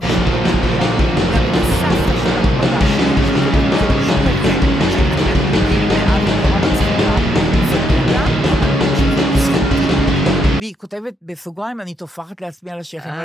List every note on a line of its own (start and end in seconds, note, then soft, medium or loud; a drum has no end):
0.07 0.25 A#1 medium
0.07 0.25 A#2 medium
0.07 0.26 F3 medium
0.07 0.27 A#3 medium
0.07 snare loud
0.18 kick medium
0.26 0.43 A#1 medium
0.26 0.44 A#2 medium
0.26 0.45 F3 medium
0.26 0.45 A#3 loud
0.26 kick medium
0.26 ride medium
0.44 0.61 A#1 medium
0.44 0.61 A#2 medium
0.44 0.62 F3 loud
0.44 0.62 A#3 loud
0.44 snare loud
0.54 kick medium
0.62 0.79 A#1 loud
0.62 0.79 A#2 medium
0.62 0.80 F3 medium
0.62 0.80 A#3 medium
0.62 kick medium
0.62 ride medium
0.80 0.97 A#1 loud
0.80 0.97 A#2 medium
0.80 0.99 F3 medium
0.80 0.99 A#3 loud
0.80 snare loud
0.98 1.15 A#1 loud
0.98 1.15 A#2 medium
0.98 1.18 F3 medium
0.98 1.17 A#3 loud
0.98 kick loud
0.98 ride medium
1.17 1.34 F1 medium
1.17 1.34 A#2 medium
1.17 1.35 F3 loud
1.17 1.35 A#3 loud
1.17 snare loud
1.35 1.52 A#1 loud
1.35 1.52 A#2 medium
1.35 1.53 F3 loud
1.35 1.54 A#3 loud
1.35 kick loud
1.35 ride medium
1.53 1.70 A#1 medium
1.53 1.70 A#2 medium
1.53 1.71 F3 medium
1.53 1.72 A#3 medium
1.53 snare loud
1.63 kick medium
1.71 1.88 F2 medium
1.71 1.88 A#2 medium
1.71 1.89 F3 medium
1.71 1.89 A#3 loud
1.71 kick medium
1.71 ride medium
1.89 2.06 G#1 medium
1.89 2.07 A#2 medium
1.89 2.07 F3 loud
1.89 2.08 A#3 medium
1.89 snare loud
1.99 kick medium
2.07 2.40 A#1 medium
2.07 2.25 A#2 medium
2.07 2.26 F3 loud
2.07 2.26 A#3 loud
2.07 kick loud
2.07 ride medium
2.26 2.42 A#2 medium
2.26 2.42 F3 loud
2.26 2.43 A#3 loud
2.26 snare loud
2.43 2.76 C2 loud
2.43 2.61 A#2 medium
2.43 2.62 F3 medium
2.43 2.62 A#3 medium
2.43 kick loud
2.43 ride medium
2.62 2.80 A#2 medium
2.62 2.80 F3 loud
2.62 2.80 A#3 medium
2.62 snare loud
2.81 2.92 C#2 loud
2.81 2.98 C#3 loud
2.81 2.98 G#3 medium
2.81 2.99 C#4 loud
2.81 kick loud
2.81 crash loud
2.81 crash medium
2.99 3.10 C#2 loud
2.99 3.16 C#3 medium
2.99 3.17 G#3 medium
2.99 3.18 C#4 medium
2.99 snare loud
3.17 3.28 G#1 loud
3.17 3.35 C#3 medium
3.17 3.35 G#3 medium
3.17 3.36 C#4 medium
3.17 kick loud
3.17 crash medium
3.35 3.46 C#2 medium
3.35 3.53 C#3 medium
3.35 3.53 G#3 loud
3.35 3.54 C#4 loud
3.35 snare loud
3.53 3.76 A#2 medium
3.53 3.71 C#3 medium
3.53 3.72 G#3 loud
3.53 3.72 C#4 loud
3.53 kick loud
3.53 crash medium
3.72 3.90 C#3 medium
3.72 3.90 G#3 loud
3.72 3.91 C#4 loud
3.72 snare loud
3.81 kick medium
3.90 4.01 G#2 loud
3.90 4.07 C#3 medium
3.90 4.08 G#3 medium
3.90 4.08 C#4 loud
3.90 kick loud
3.90 crash medium
4.07 4.19 C#3 loud
4.07 4.25 C#3 medium
4.07 4.25 G#3 loud
4.07 4.26 C#4 loud
4.07 snare loud
4.17 kick medium
4.26 4.37 F#1 loud
4.26 4.43 F#2 medium
4.26 4.43 C#3 loud
4.26 4.44 F#3 loud
4.26 kick loud
4.26 crash medium
4.44 4.55 F#1 loud
4.44 4.61 F#2 medium
4.44 4.62 C#3 medium
4.44 4.62 F#3 medium
4.44 snare loud
4.62 4.73 C#2 medium
4.62 4.79 F#2 medium
4.62 4.80 C#3 loud
4.62 4.80 F#3 loud
4.62 kick loud
4.62 crash medium
4.80 4.92 F#1 medium
4.80 4.98 F#2 loud
4.80 4.99 C#3 medium
4.80 4.99 F#3 loud
4.80 snare loud
4.98 5.21 D#2 medium
4.98 5.16 F#2 loud
4.98 5.17 C#3 medium
4.98 5.17 F#3 loud
4.98 kick loud
4.98 crash medium
5.17 5.33 F#2 medium
5.17 5.34 C#3 medium
5.17 5.35 F#3 medium
5.17 snare loud
5.26 kick medium
5.35 5.55 C#2 medium
5.35 5.52 F#2 medium
5.35 5.52 C#3 loud
5.35 5.52 F#3 loud
5.35 kick loud
5.35 crash medium
5.53 5.65 G#1 loud
5.53 5.69 G#2 loud
5.53 5.70 D#3 loud
5.53 5.71 G#3 loud
5.53 snare loud
5.62 kick medium
5.71 5.83 G#1 loud
5.71 5.88 G#2 medium
5.71 5.89 D#3 loud
5.71 5.89 G#3 loud
5.71 kick loud
5.71 crash medium
5.89 6.01 G#1 loud
5.89 6.06 G#2 medium
5.89 6.07 D#3 loud
5.89 6.07 G#3 loud
5.89 snare loud
6.07 6.19 D#1 loud
6.07 6.25 G#2 medium
6.07 6.25 D#3 loud
6.07 6.26 G#3 medium
6.07 kick loud
6.07 crash medium
6.26 6.37 G#1 medium
6.26 6.43 G#2 medium
6.26 6.44 D#3 loud
6.26 6.44 G#3 medium
6.26 snare loud
6.44 6.67 F2 medium
6.44 6.61 G#2 loud
6.44 6.62 D#3 loud
6.44 6.62 G#3 loud
6.44 kick loud
6.44 crash medium
6.63 6.80 G#2 medium
6.63 6.80 D#3 medium
6.63 6.80 G#3 medium
6.63 snare loud
6.72 kick medium
6.80 6.92 D#2 medium
6.80 6.97 G#2 medium
6.80 6.98 D#3 medium
6.80 6.99 G#3 medium
6.80 kick loud
6.80 crash medium
6.98 7.15 G#2 medium
6.98 7.10 G#2 medium
6.98 7.16 D#3 medium
6.98 7.16 G#3 loud
6.98 snare loud
7.08 kick medium
7.16 7.28 D#1 loud
7.16 7.34 D#2 loud
7.16 7.35 A#2 loud
7.16 7.35 D#3 loud
7.16 kick loud
7.16 crash medium
7.35 7.47 D#1 loud
7.35 7.52 D#2 medium
7.35 7.53 A#2 medium
7.35 7.54 D#3 medium
7.35 snare loud
7.53 7.65 A#1 medium
7.53 7.70 D#2 medium
7.53 7.71 A#2 medium
7.53 7.71 D#3 loud
7.53 kick loud
7.53 crash medium
7.71 7.83 D#1 medium
7.71 7.88 D#2 medium
7.71 7.89 A#2 medium
7.71 7.90 D#3 medium
7.71 snare loud
7.89 8.12 C2 medium
7.89 8.07 D#2 loud
7.89 8.07 A#2 medium
7.89 8.08 D#3 loud
7.89 kick loud
7.89 crash medium
8.08 8.25 D#2 medium
8.08 8.25 A#2 medium
8.08 8.26 D#3 loud
8.08 snare loud
8.17 kick medium
8.26 8.37 A#1 medium
8.26 8.42 D#2 medium
8.26 8.43 A#2 medium
8.26 8.43 D#3 loud
8.26 kick loud
8.26 crash medium
8.43 8.61 D#2 medium
8.43 8.55 D#2 medium
8.43 8.61 A#2 medium
8.43 8.61 D#3 loud
8.43 snare loud
8.53 kick medium
8.61 8.73 C#2 loud
8.61 8.79 C#3 medium
8.61 8.80 G#3 medium
8.61 8.81 C#4 loud
8.61 kick medium
8.61 crash medium
8.80 8.92 C#2 loud
8.80 8.97 C#3 medium
8.80 8.98 G#3 medium
8.80 8.99 C#4 loud
8.80 snare loud
8.98 9.10 G#1 loud
8.98 9.15 C#3 medium
8.98 9.16 G#3 medium
8.98 9.16 C#4 loud
8.98 kick loud
8.98 crash medium
9.16 9.28 C#2 medium
9.16 9.33 C#3 medium
9.16 9.34 G#3 loud
9.16 9.34 C#4 medium
9.16 snare loud
9.34 9.57 A#1 medium
9.34 9.51 C#3 medium
9.34 9.52 G#3 medium
9.34 9.52 C#4 loud
9.34 kick loud
9.34 crash medium
9.52 9.69 C#3 medium
9.52 9.70 G#3 medium
9.52 9.71 C#4 loud
9.52 snare loud
9.62 kick medium
9.70 9.82 G#1 medium
9.70 9.88 C#3 medium
9.70 9.89 G#3 medium
9.70 9.90 C#4 loud
9.70 kick loud
9.70 crash medium
9.89 10.09 C#2 loud
9.89 10.06 C#3 medium
9.89 10.07 G#3 loud
9.89 10.07 C#4 loud
9.89 snare loud
9.98 kick medium
10.07 10.19 F#1 loud
10.07 10.23 F#2 medium
10.07 10.24 C#3 loud
10.07 10.24 F#3 loud
10.07 kick loud
10.07 crash medium
10.24 10.37 F#1 loud
10.24 10.42 F#2 medium
10.24 10.42 C#3 medium
10.24 10.43 F#3 loud
10.24 snare loud
10.43 10.55 C#2 medium
10.43 10.60 F#2 medium
10.43 10.60 C#3 loud
10.43 10.60 F#3 loud
10.43 kick loud
10.43 crash medium